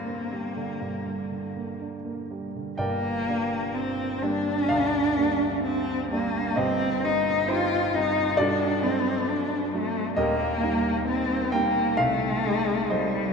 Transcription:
Already playing: grand piano G2 D3 G3 A#3 D4, cello A#3
0.05 grand piano A#3
0.32 grand piano G3
0.56 grand piano D3
0.81 grand piano G2
1.06 grand piano G3
1.32 grand piano D3
1.56 grand piano A#3
1.80 grand piano D4
2.05 grand piano A#3
2.31 grand piano G3
2.56 grand piano D3
2.78 grand piano G1 G2 A#4 D5 G5, cello A#3
3.28 grand piano G3 A#3 D4
3.74 cello C4
4.22 grand piano G3 A#3 D4, cello D4
4.69 grand piano D2 F5
5.17 grand piano G3 A#3 D4
5.64 cello C4
6.11 grand piano G3 A#3 D4, cello A#3
6.56 grand piano G1 G2 G4 C5 D#5, cello C4
7.04 grand piano G3 C4, cello D#4
7.48 grand piano D#4 G4 C5, cello F4
7.95 grand piano G3 C4, cello D#4
8.37 grand piano G2 F#4 A4 D5, cello D4
8.83 grand piano F#3 A3 D4, cello C4
9.29 cello D4
9.71 grand piano F#3 A3 D4, cello A3
10.17 grand piano D#1 D#2 G4 A#4 D#5, cello A#3
10.63 grand piano G3 A#3 D#4
11.07 cello C4
11.52 grand piano G3 A#3 D#4 G5, cello A#3
11.97 grand piano C2 F5, cello A3
12.46 grand piano A3 D#4
12.90 cello G3, grand piano A4 C5 D#5

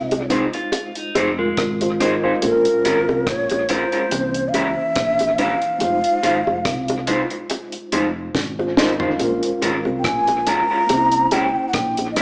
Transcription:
Already playing: fingered electric bass C2, tine electric piano G#3 D#4 F4 C5, shakuhachi F5
0.11 closed hi-hat, high bongo
0.30 clean electric guitar C4 D#4 G#4 C5, closed hi-hat, low bongo
0.53 clean electric guitar F4, muted clean electric guitar stroke, closed hi-hat
0.72 closed hi-hat, high bongo
0.95 clean electric guitar D#4, closed hi-hat
1.15 fingered electric bass F1, clean electric guitar C4 D#4 G#4 C5, closed hi-hat, high bongo
1.39 clean electric guitar G#3, tine electric piano F4 A#4
1.57 fingered electric bass G#1, kick, cross-stick, closed hi-hat
1.81 tine electric piano F4 C5, closed hi-hat, high bongo
2.00 clean electric guitar C4 D#4 G#4 C5, tine electric piano A#4 D#5, cross-stick, closed hi-hat, low bongo
2.24 clean electric guitar C4 D#4 G#4 C5, tine electric piano C5 F5
2.40 fingered electric bass A#1, tine electric piano G#3 C#4 F4, shakuhachi A#4, closed hi-hat, high bongo
2.46 tine electric piano A4
2.52 tine electric piano A#4
2.65 closed hi-hat
2.85 fingered electric bass G#1, clean electric guitar G#3 C#4 F4 A#4, closed hi-hat, high bongo
3.08 fingered electric bass C2, high bongo
3.27 fingered electric bass A#1, shakuhachi C#5, kick, cross-stick, closed hi-hat
3.50 closed hi-hat, high bongo
3.69 clean electric guitar G#3 C#4 F4 A#4, shakuhachi C5, closed hi-hat, low bongo
3.92 clean electric guitar G#3 C#4 F4 A#4, closed hi-hat
4.09 fingered electric bass C2, tine electric piano E3 A#3 C#4, closed hi-hat, high bongo
4.15 tine electric piano C5
4.34 closed hi-hat
4.48 shakuhachi F5
4.54 fingered electric bass C#2, clean electric guitar G3 C#4 E4 A#4, shakuhachi E5, closed hi-hat, high bongo
4.96 fingered electric bass A#1, kick, cross-stick, closed hi-hat
5.19 closed hi-hat, high bongo
5.38 clean electric guitar G3 C#4 E4 A#4, shakuhachi F5, closed hi-hat, low bongo
5.62 closed hi-hat
5.79 fingered electric bass F1, tine electric piano G#3 D#4 F4, closed hi-hat, high bongo
5.84 tine electric piano C5
6.04 closed hi-hat
6.23 fingered electric bass G#1, clean electric guitar G#3 D#4 F4 C5, closed hi-hat, high bongo
6.47 fingered electric bass F1, high bongo
6.65 fingered electric bass C2, kick, cross-stick, closed hi-hat
6.88 closed hi-hat, high bongo
7.07 clean electric guitar G#3 D#4 F4 C5, closed hi-hat, low bongo
7.30 muted clean electric guitar stroke, closed hi-hat
7.50 closed hi-hat, high bongo
7.72 closed hi-hat
7.92 fingered electric bass F1, clean electric guitar G#3 D#4 F4 C5, closed hi-hat, high bongo
8.35 fingered electric bass G#1, kick, snare
8.59 tine electric piano F4 C5, high bongo
8.77 clean electric guitar G#3 D#4 F4 C5, tine electric piano A#4 D#5, snare, low bongo
9.00 clean electric guitar G#3 D#4 F4 C5, tine electric piano C5 F5, floor tom
9.17 fingered electric bass A#1, tine electric piano G#3 C#4, closed hi-hat, high bongo
9.21 tine electric piano F4 A#4
9.43 closed hi-hat
9.62 fingered electric bass G#1, clean electric guitar G#3 C#4 F4 A#4, closed hi-hat, high bongo
9.85 fingered electric bass C2, high bongo
9.99 shakuhachi G5
10.04 fingered electric bass A#1, shakuhachi G#5, kick, cross-stick, closed hi-hat
10.27 closed hi-hat, high bongo
10.47 clean electric guitar G#3 C#4 F4 A#4, shakuhachi A#5, closed hi-hat, low bongo
10.70 clean electric guitar G#3 C#4 F4 A#4
10.87 fingered electric bass C2, tine electric piano A#3 C#4 D#4, closed hi-hat, high bongo
10.93 tine electric piano C5
10.97 tine electric piano E4
11.12 closed hi-hat
11.31 fingered electric bass C#2, clean electric guitar G3 C#4 E4 A#4, shakuhachi G5, closed hi-hat, high bongo
11.68 shakuhachi F#5
11.73 fingered electric bass A#1, shakuhachi G5, kick, cross-stick, closed hi-hat
11.97 closed hi-hat, high bongo
12.12 shakuhachi D#5
12.16 clean electric guitar G3 C#4 E4 A#4, shakuhachi E5, cross-stick, closed hi-hat, low bongo

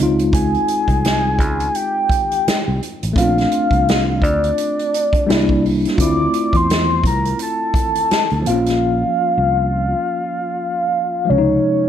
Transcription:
Already playing: tine electric piano G#3 C4
0.00 fingered electric bass C#2, tine electric piano D#4 F4, closed hi-hat
0.19 closed hi-hat
0.33 soft synth lead G#5, kick, closed hi-hat
0.54 closed hi-hat
0.68 closed hi-hat
0.88 fingered electric bass C2, kick, closed hi-hat
1.05 snare, closed hi-hat
1.39 fingered electric bass C#2, kick, closed hi-hat
1.60 closed hi-hat
1.75 soft synth lead G5, closed hi-hat
2.09 kick, closed hi-hat
2.31 closed hi-hat
2.47 muted fingered electric bass stroke, snare, closed hi-hat
2.68 fingered electric bass C2
2.83 closed hi-hat
3.03 fingered electric bass A1, closed hi-hat
3.13 fingered electric bass A#1, tine electric piano A3 C4, soft synth lead F5, kick
3.18 tine electric piano C#4 F4, closed hi-hat
3.24 tine electric piano D4
3.38 snare, closed hi-hat
3.52 closed hi-hat
3.71 fingered electric bass C2, kick, closed hi-hat
3.89 snare, closed hi-hat
4.22 fingered electric bass D2, soft synth lead D5, kick, closed hi-hat
4.44 closed hi-hat
4.58 closed hi-hat
4.79 closed hi-hat
4.94 closed hi-hat
5.13 kick, closed hi-hat
5.26 fingered electric bass C2, tine electric piano G3 A#3 D4 E4, closed hi-hat
5.30 snare
5.49 kick
5.66 open hi-hat
5.85 snare, closed hi-hat
5.96 fingered electric bass D2, tine electric piano A3 F4, kick, closed hi-hat
6.00 tine electric piano C4 E4, soft synth lead D6
6.34 closed hi-hat
6.53 fingered electric bass E2, soft synth lead C6, kick, closed hi-hat
6.70 snare, closed hi-hat
7.04 fingered electric bass C2, soft synth lead A#5, kick, closed hi-hat
7.25 closed hi-hat
7.39 soft synth lead A5, closed hi-hat
7.74 kick, closed hi-hat
7.95 closed hi-hat
8.11 muted fingered electric bass stroke, snare, closed hi-hat
8.30 fingered electric bass D2, closed hi-hat
8.42 tine electric piano F3 A#3
8.46 fingered electric bass A#1, tine electric piano C4 F4, soft synth lead F5, closed hi-hat
8.54 tine electric piano C#4
8.66 snare, closed hi-hat
9.38 fingered electric bass C2
11.25 tine electric piano F3 G#3
11.29 fingered electric bass C#2, tine electric piano C3 C#4, soft synth lead C#5
11.38 tine electric piano D#4

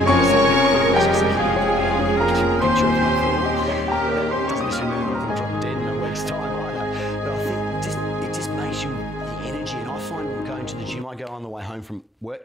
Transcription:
0.04 double bass section F1, grand piano F2 C#6, viola section F3 C#4, french horn section C#4, violin section F4 C#6, cello section A#4, oboe C#5, trumpet C#5, clarinet C#5, flute section G#5
0.09 grand piano C#5 G#5
0.29 grand piano F3, viola section G#3 F4, violin section C#4
0.49 viola section F3 C#4, grand piano C#4, violin section F4
0.72 viola section G#3 F4, violin section C#4, grand piano G#4
0.93 viola section F3 C#4, french horn section G3, violin section F4 G5, trumpet G4, oboe G4, clarinet G4, grand piano C#5 G5, flute section D#5
0.99 grand piano G4
1.13 viola section G#3 F4, violin section C#4, grand piano G#4
1.35 double bass section F1, viola section F3 C#4, french horn section G#3, violin section F4 G#5, trumpet G#4, oboe G#4, cello section G#4, clarinet G#4, flute section F5, grand piano G#5
1.40 grand piano G#4 F5
1.57 viola section G#3 F4, violin section C#4, grand piano C#5
1.78 viola section F3 C#4, violin section F4, grand piano G#4
1.98 viola section G#3 F4, grand piano C#4, violin section C#4
2.17 viola section F3 C#4, grand piano F3 A#4 A#5, french horn section A#3, violin section F4 A#5, oboe A#4, trumpet A#4, clarinet A#4, flute section G5
2.39 viola section G#3 F4, grand piano C#4, violin section C#4
2.59 double bass section D#2, grand piano D#2 C6, viola section A#3 C#4, french horn section C4, violin section G4 C6, cello section G4, trumpet C5, oboe C5, clarinet C5, flute section G#5
2.63 grand piano C5
2.80 grand piano A#2, viola section G3 A#3, violin section D#4
3.01 viola section A#3 C#4, grand piano C#4, violin section G4
3.24 viola section G3 A#3, violin section D#4, grand piano G4
3.45 viola section A#3 C#4, violin section G4, grand piano D#5
3.68 viola section G3 A#3, violin section D#4, grand piano C#5
3.88 double bass section D#2, viola section A#3 C#4, violin section G4 A#5, clarinet A#4, trumpet A#4, oboe A#4, grand piano G5 A#5, flute section G5
3.92 french horn section A#3, grand piano A#4
4.12 viola section G3 A#3, violin section D#4, grand piano C#5
4.30 french horn section C4, trumpet C5, clarinet C5, oboe C5, grand piano C5 C6, flute section G#5, violin section C6
4.35 viola section A#3 C#4, grand piano G4, violin section G4
4.47 french horn section C#4, oboe C#5, trumpet C#5, clarinet C#5, flute section A#5, grand piano C#6, violin section C#6
4.58 viola section G3 A#3, grand piano C#4 D#6, violin section D#4 D#6, french horn section D#4, oboe D#5, clarinet D#5
4.63 trumpet D#5, flute section C6
4.71 french horn section F4, oboe F5, clarinet F5, trumpet F5, flute section C#6, violin section F6, grand piano F6
4.80 grand piano A#2 D#6, viola section A#3 C#4, french horn section D#4, clarinet D#5, oboe D#5, trumpet D#5, flute section C6, violin section D#6
4.84 violin section G4
4.90 french horn section C#4, oboe C#5, clarinet C#5, trumpet C#5, flute section A#5, grand piano C#6, violin section C#6
4.99 french horn section C4, oboe C5, trumpet C5, flute section G#5, violin section C6, grand piano C6
5.03 viola section G3 A#3, grand piano C#4, violin section D#4, clarinet C5
5.13 oboe A#4, trumpet A#4, flute section G5, violin section A#5, grand piano A#5
5.17 french horn section A#3, clarinet A#4
5.27 double bass section G#1, grand piano G#2 G#4 D#5 G#5, viola section D#3 C4, french horn section G#3, oboe G#4, trumpet G#4, violin section G#4 G#5, clarinet G#4, cello section G#4, flute section D#5
5.51 grand piano D#3, viola section G#3 D#4, violin section D#4
5.74 viola section D#3 C4, grand piano C4, violin section G#4
5.98 viola section G#3 D#4, violin section D#4, grand piano G#4
6.23 viola section D#3 C4, violin section G#4, grand piano D#5
6.49 viola section G#3 D#4, violin section D#4, grand piano C5
6.74 double bass section G#1, viola section D#3 C4, violin section G#4, grand piano G#5
6.98 viola section G#3 D#4, violin section D#4, grand piano C5
7.22 viola section D#3 C4, grand piano G#4, violin section G#4
7.45 viola section G#3 D#4, grand piano C4, violin section D#4
7.71 viola section D#3 C4, grand piano D#3, violin section G#4
7.96 viola section G#3 D#4, grand piano C4, violin section D#4
8.19 double bass section G#1, viola section D#3 C4, violin section G#4
8.24 grand piano G#2
8.44 viola section G#3 D#4, violin section D#4
8.49 grand piano D#3
8.67 viola section D#3 C4, violin section G#4
8.72 grand piano C4
8.92 viola section G#3 D#4, violin section D#4
8.98 grand piano G#4
9.16 viola section D#3 C4, violin section G#4
9.21 grand piano D#5
9.40 viola section G#3 D#4, violin section D#4
9.45 grand piano C5
9.64 double bass section G#1, viola section D#3 C4, violin section G#4
9.69 grand piano G#5
9.87 viola section G#3 D#4, violin section D#4
9.93 grand piano C5
10.12 viola section D#3 C4, violin section G#4
10.16 grand piano G#4
10.37 viola section G#3 D#4, grand piano C4, violin section D#4
10.64 viola section D#3 C4, grand piano D#3, violin section G#4
10.87 viola section G#3 D#4, grand piano C4, violin section D#4

